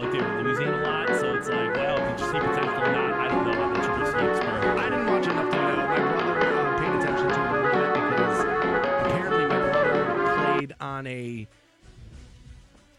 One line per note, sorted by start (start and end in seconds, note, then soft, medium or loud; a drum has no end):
0.00 0.25 C#2 medium
0.00 0.23 F#4 medium
0.19 0.37 F3 soft
0.19 0.38 G#3 soft
0.19 0.38 C#4 medium
0.19 0.38 F4 medium
0.19 0.44 G#4 medium
0.19 davul high medium
0.42 0.69 D2 medium
0.42 0.58 G#4 medium
0.42 davul low medium
0.57 0.67 B4 medium
0.64 0.81 F#3 medium
0.64 0.82 A3 medium
0.64 0.82 D4 soft
0.64 0.83 F#4 medium
0.64 0.91 A4 medium
0.76 davul high soft
0.85 1.14 A1 medium
0.85 davul high medium
0.89 1.06 G#4 loud
1.04 1.26 F#3 soft
1.04 1.20 B4 medium
1.04 davul high medium
1.09 1.26 A3 soft
1.09 1.26 D4 soft
1.09 1.26 F#4 medium
1.18 1.33 A4 medium
1.30 1.58 C#2 medium
1.30 1.38 G#4 medium
1.30 davul low medium
1.43 1.70 A4 medium
1.43 davul high soft
1.52 1.70 F3 medium
1.52 1.70 G#3 soft
1.52 1.70 C#4 soft
1.52 1.71 F4 medium
1.52 davul high soft
1.65 davul high soft
1.69 1.78 B4 medium
1.75 2.02 G#1 medium
1.75 2.11 C#5 medium
1.75 davul high medium
1.87 davul high soft
1.96 2.14 F3 soft
1.96 2.15 G#3 soft
1.96 2.15 C#4 soft
1.96 2.15 F4 soft
1.96 davul high medium
2.10 davul high soft
2.18 2.46 C#2 medium
2.18 2.32 F4 medium
2.18 2.34 G#4 medium
2.18 davul low medium
2.32 2.43 G#4 medium
2.32 2.43 B4 medium
2.41 2.59 F3 medium
2.41 2.59 G#3 medium
2.41 2.59 C#4 soft
2.41 2.59 F4 medium
2.41 2.65 F#4 medium
2.41 2.64 A4 medium
2.41 davul high soft
2.53 davul high soft
2.63 2.91 G#1 medium
2.63 2.78 F4 medium
2.63 2.79 G#4 medium
2.63 davul high medium
2.79 2.93 G#4 medium
2.79 2.93 B4 medium
2.85 3.03 F3 medium
2.85 3.03 G#3 medium
2.85 3.03 C#4 soft
2.85 3.04 F4 medium
2.85 davul high medium
2.93 3.07 F#4 medium
2.93 3.12 A4 medium
3.07 3.35 C#2 medium
3.07 3.31 F4 medium
3.07 davul low medium
3.11 3.32 G#4 medium
3.30 3.48 F3 medium
3.30 3.48 G#3 soft
3.30 3.48 C#4 medium
3.30 3.43 D4 medium
3.30 3.48 F4 medium
3.30 davul high soft
3.34 3.49 F#4 medium
3.43 3.53 C#4 medium
3.43 davul high soft
3.47 3.60 F4 medium
3.53 3.80 G#1 medium
3.53 3.76 C#4 medium
3.53 davul high medium
3.58 3.81 F#4 medium
3.75 3.92 F3 medium
3.75 3.92 G#3 soft
3.75 3.93 C#4 medium
3.75 3.98 F4 medium
3.75 3.93 F4 medium
3.75 davul high medium
3.79 3.99 G#4 medium
3.97 4.24 D2 medium
3.97 4.10 D4 medium
3.97 4.15 G#4 medium
3.97 davul low medium
4.13 4.21 G#4 medium
4.13 4.23 B4 medium
4.19 4.36 F#3 medium
4.19 4.36 A3 soft
4.19 4.37 D4 medium
4.19 4.37 F#4 medium
4.19 4.43 A4 medium
4.19 davul high medium
4.23 4.43 F#4 medium
4.31 davul high soft
4.41 4.68 A1 medium
4.41 4.55 D4 medium
4.41 4.56 G#4 medium
4.41 davul high medium
4.54 4.72 G#4 medium
4.54 4.57 A4 medium
4.54 4.75 B4 medium
4.54 4.59 C#5 medium
4.62 4.80 F#3 medium
4.62 4.80 A3 soft
4.62 4.80 D4 soft
4.62 4.81 F#4 medium
4.62 davul high medium
4.73 4.77 F#4 medium
4.73 4.79 A4 medium
4.78 4.87 F#4 medium
4.78 4.80 G#4 medium
4.78 4.84 B4 medium
4.82 5.12 B1 medium
4.82 4.91 A4 medium
4.82 davul low medium
4.89 5.09 D4 medium
4.89 5.13 G#4 medium
4.98 davul high soft
5.07 5.24 F#3 medium
5.07 5.24 B3 medium
5.07 5.25 D4 medium
5.07 5.21 D4 medium
5.07 5.25 F#4 medium
5.07 davul high soft
5.11 5.25 F#4 medium
5.21 5.30 C#4 medium
5.21 5.34 F4 medium
5.30 5.57 B1 medium
5.30 5.52 D4 medium
5.30 5.57 F#4 medium
5.30 davul high medium
5.51 5.68 F#3 soft
5.51 5.69 B3 soft
5.51 5.69 D4 soft
5.51 5.74 F4 medium
5.51 5.69 F#4 medium
5.51 5.76 G#4 medium
5.51 davul high medium
5.65 davul high soft
5.73 6.01 C#2 medium
5.73 5.86 F4 medium
5.73 5.91 G#4 medium
5.73 davul low loud
5.87 5.96 G#4 medium
5.87 6.01 B4 medium
5.96 6.13 F3 medium
5.96 6.13 G#3 medium
5.96 6.13 C#4 soft
5.96 6.13 F4 medium
5.96 6.19 F#4 medium
5.96 6.22 A4 medium
5.96 davul high medium
6.10 davul high soft
6.18 6.45 G#1 medium
6.18 6.33 F4 medium
6.18 6.37 G#4 medium
6.18 davul high medium
6.36 6.49 G#4 medium
6.36 6.52 B4 medium
6.40 6.57 F3 medium
6.40 6.57 G#3 medium
6.40 6.57 C#4 soft
6.40 6.58 F4 medium
6.40 davul high medium
6.49 6.63 F#4 medium
6.49 6.66 A4 medium
6.62 6.88 C#2 medium
6.62 6.85 F4 medium
6.62 6.88 G#4 medium
6.62 davul low medium
6.83 7.01 F3 medium
6.83 7.01 G#3 medium
6.83 7.01 C#4 medium
6.83 6.97 D4 medium
6.83 7.01 F4 medium
6.83 7.01 F#4 medium
6.83 davul high soft
6.97 7.04 C#4 medium
6.97 7.10 F4 medium
6.97 davul high soft
7.06 7.32 G#1 medium
7.06 7.28 C#4 medium
7.06 7.32 F#4 medium
7.06 davul high medium
7.27 7.45 F3 medium
7.27 7.45 G#3 soft
7.27 7.45 C#4 medium
7.27 7.50 F4 medium
7.27 7.46 F4 medium
7.27 7.52 G#4 medium
7.27 davul high medium
7.50 7.77 D2 medium
7.50 7.61 D4 medium
7.50 7.66 G#4 loud
7.50 davul low medium
7.62 7.72 G#4 medium
7.62 7.76 B4 loud
7.71 7.89 F#3 medium
7.71 7.89 A3 medium
7.71 7.90 D4 medium
7.71 7.94 F#4 medium
7.71 7.90 F#4 medium
7.71 7.99 A4 medium
7.71 davul high medium
7.85 davul high soft
7.95 8.21 A1 medium
7.95 8.09 D4 medium
7.95 8.12 G#4 medium
7.95 davul high medium
8.10 8.25 G#4 medium
8.10 8.27 B4 medium
8.17 8.33 F#3 medium
8.17 8.33 A3 soft
8.17 8.34 D4 soft
8.17 8.34 F#4 medium
8.17 davul high medium
8.24 8.36 F#4 medium
8.24 8.41 A4 medium
8.37 8.65 C#2 medium
8.37 8.41 F4 medium
8.37 8.43 F#4 medium
8.37 8.42 G#4 medium
8.37 davul low medium
8.41 8.50 F4 medium
8.41 8.53 G#4 medium
8.41 8.46 A4 medium
8.50 8.70 F#4 medium
8.50 8.74 A4 medium
8.50 davul high soft
8.62 8.78 F3 medium
8.62 8.78 G#3 medium
8.62 8.79 C#4 medium
8.62 8.79 F4 medium
8.62 davul high medium
8.72 8.76 F#4 medium
8.72 8.79 G#4 medium
8.72 8.80 A4 medium
8.72 8.76 B4 medium
8.79 9.16 G#4 medium
8.79 8.85 B4 medium
8.83 9.09 G#1 medium
8.83 9.17 C#5 medium
8.83 davul high medium
9.04 9.21 F3 soft
9.04 9.21 G#3 medium
9.04 9.22 C#4 medium
9.04 9.22 F4 medium
9.04 davul high medium
9.19 davul high soft
9.26 9.52 D2 medium
9.26 9.46 F#4 medium
9.26 davul low medium
9.30 9.49 A4 loud
9.47 9.66 F#3 medium
9.47 9.66 A3 medium
9.47 9.66 D4 medium
9.47 9.59 F#4 medium
9.47 9.66 F#4 medium
9.47 9.60 A4 medium
9.47 davul high medium
9.60 9.69 A4 medium
9.60 9.74 C#5 medium
9.71 10.14 A1 medium
9.71 9.83 A4 medium
9.71 9.85 D5 loud
9.71 davul high medium
9.84 9.93 G#4 medium
9.84 9.93 B4 medium
9.84 davul high soft
9.91 10.09 F#3 medium
9.91 10.10 A3 soft
9.91 10.10 D4 medium
9.91 10.04 F#4 medium
9.91 10.10 F#4 medium
9.91 10.04 A4 medium
9.91 davul high medium
10.05 10.13 F4 medium
10.05 10.14 G#4 medium
10.14 10.41 C#2 loud
10.14 10.61 F4 medium
10.14 10.61 G#4 medium
10.14 davul low medium
10.37 10.53 F3 medium
10.37 10.53 G#3 soft
10.37 10.54 C#4 medium
10.37 10.55 F4 medium
10.37 davul high soft
10.58 10.61 G#1 medium